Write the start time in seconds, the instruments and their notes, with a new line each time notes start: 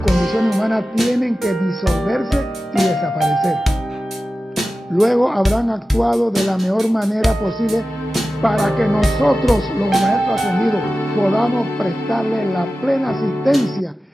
Already playing: grand piano A3 D4
0.07 grand piano D#3 G3 A#3 C5, kick, crash
0.52 closed hi-hat
0.98 snare, closed hi-hat
1.41 grand piano A#4, closed hi-hat
1.86 grand piano D#3 G3 A#3 D5, kick, closed hi-hat
2.31 grand piano D#5, kick, closed hi-hat
2.55 closed hi-hat
2.75 grand piano F5, snare, closed hi-hat
3.21 grand piano G5, closed hi-hat
3.44 closed hi-hat
3.66 grand piano C3 G3 D#4, kick, closed hi-hat
4.11 closed hi-hat
4.56 snare, closed hi-hat
5.00 closed hi-hat
5.45 kick, closed hi-hat
5.90 kick, closed hi-hat
6.13 closed hi-hat
6.35 snare, closed hi-hat
6.58 snare
6.79 closed hi-hat
7.02 closed hi-hat
7.23 string section C2 D#3 C4 A4, grand piano D#5, kick, closed hi-hat
7.69 closed hi-hat
8.14 snare, closed hi-hat
8.58 grand piano C3 C4 D#4 D5, closed hi-hat
9.02 string section C4, grand piano D#5, kick, closed hi-hat
9.48 kick, closed hi-hat
9.92 grand piano G5, snare, closed hi-hat
10.37 grand piano F#5, closed hi-hat
10.83 grand piano D3 A3 F#4, string section F#3
13.07 grand piano D3 A3 F#4
13.53 snare